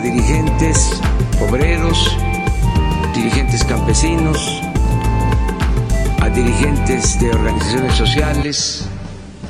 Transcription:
Already playing: D3 E3 A3 C4 D4 E4 A4 G5
0.05 high conga, shaker
0.17 A1 C3 G3 A3 B3 E4 G4 A4 C5 D5 A5, kick, open hi-hat, shaker
0.24 C4
0.34 mid tom, high conga, shaker
0.47 A1 C5, low conga, shaker
0.63 high conga, shaker
0.75 C5, kick, cross-stick, shaker
0.91 A4, cross-stick, high conga, shaker
1.04 kick, clap, low conga, shaker
1.20 G4, mid tom, shaker
1.32 G1 E5, open hi-hat, high conga, low conga, shaker
1.48 A4 G5, shaker
1.60 F1 F3 G3 A3 E4 F4 G4 A4 C5 E5, kick, low conga, shaker
1.77 shaker
1.90 D5 A5, high conga, shaker
2.05 C5 A5, cross-stick, high conga, shaker
2.18 G5, shaker
2.34 high conga, shaker
2.47 G1 A4, kick, cross-stick, open hi-hat, shaker
2.62 A#5, mid tom, high conga, shaker
2.74 D#2 D#3 G3 A#3 D#4 G4 A#4 D#5, kick, low conga, shaker
2.91 A#4, high conga, shaker
3.03 A#4 A5, cross-stick, shaker
3.20 G5, high conga, shaker
3.32 kick, cross-stick, clap, low conga, shaker
3.48 mid tom, shaker
3.60 C2 D3 E3 A3 C4 D4 E4 G4 G#4 A4 D5, cross-stick, open hi-hat, high conga, low conga, shaker
3.69 A4
3.77 A5, shaker
3.89 kick, low conga, shaker
4.06 shaker
4.18 D5 G5, high conga, shaker
4.34 C5 G5, cross-stick, high conga, shaker
4.47 A4, shaker
4.62 high conga, shaker
4.74 A1 C3 G3 A3 C4 E4 G4 A4 C5 A5, kick, open hi-hat, shaker
4.91 mid tom, high conga, shaker
5.04 A1 A4, low conga, shaker
5.20 high conga, shaker
5.32 C5, kick, cross-stick, shaker
5.48 G4, cross-stick, high conga, shaker
5.61 kick, clap, low conga, shaker
5.77 A4, mid tom, shaker
5.90 G1 E5, open hi-hat, high conga, low conga, shaker
6.05 A4 G5, shaker
6.17 F1 F3 G3 E4 G4 B4 E5, kick, low conga, shaker
6.24 A3
6.34 shaker
6.47 D5 A5, high conga, shaker
6.62 C5 A5, cross-stick, high conga, shaker
6.76 G5, shaker
6.91 high conga, shaker
7.04 G1 A4, kick, cross-stick, open hi-hat, shaker
7.19 A#5, mid tom, high conga, shaker
7.31 D#2 D#3 G3 A#3 D4 D#4 G4 A#4 D5, kick, low conga, shaker
7.48 A#4, high conga, shaker
7.61 A#4 A5, cross-stick, shaker
7.77 G5, high conga, shaker
7.90 kick, cross-stick, clap, low conga, shaker
8.05 mid tom, shaker
8.17 C2 D3 E3 A3 C4 D4 E4 G4 A4 C5, cross-stick, open hi-hat, high conga, low conga, shaker
8.34 G5, shaker

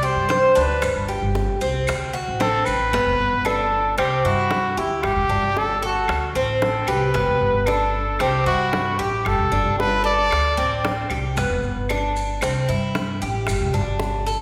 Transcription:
Already playing: C2
0.03 G4 C5, maracas
0.16 G2
0.29 C5, high bongo, low bongo, maracas
0.55 D2 D4 B4, maracas
0.82 G1, high bongo, claves, maracas
0.96 G1
1.08 G4, high bongo, maracas
1.22 G1
1.35 high bongo, maracas
1.61 C2 C4, high bongo, maracas
1.87 D2, high bongo, claves, maracas
2.13 F#4, high bongo, maracas
2.28 A1
2.40 C4 A4, high bongo, low bongo, maracas
2.65 A1 B4, claves, maracas
2.93 G1 B3, high bongo
3.06 E1
3.20 G1
3.33 G1
3.45 D4 A4, high bongo, claves
3.98 C2 C4 G4, high bongo, claves
4.24 G2 E4 F#4
4.51 high bongo, low bongo
4.77 D2 E4 G4
5.03 G1 G4, high bongo, claves
5.16 E1
5.29 G1 D4, high bongo
5.43 G1
5.57 A4, high bongo
5.82 F#4 A4, high bongo
6.08 D2, high bongo, claves
6.35 A1 C4, high bongo
6.62 A4, high bongo, low bongo
6.87 C2 G4 B4, claves
7.14 G1 B3, high bongo
7.27 E1
7.40 G1
7.54 G1
7.66 D4 A4, high bongo, claves
8.19 C2 C4 G4, high bongo, claves
8.46 G2 E4 F#4
8.73 high bongo, low bongo
8.99 A1 G4
9.25 G1 A4, high bongo, claves
9.39 E1
9.52 G1 D4, high bongo
9.65 G1
9.79 B4, high bongo
10.04 A4 D5, high bongo
10.31 D2, high bongo, claves
10.57 A1 C4, high bongo
10.85 high bongo, low bongo
11.10 C2 G4, claves
11.37 G1 B3, high bongo, maracas
11.50 E1
11.63 G1, maracas
11.76 G1
11.89 D4, high bongo, claves, maracas
12.16 maracas
12.41 C2 C4, high bongo, claves, maracas
12.69 G2 E4, maracas
12.95 high bongo, low bongo, maracas
13.22 A1 G4, maracas
13.47 G1, high bongo, claves, maracas
13.61 E1
13.73 G1 D4, high bongo, maracas
13.87 G1
13.99 high bongo, maracas
14.26 A4, high bongo, maracas

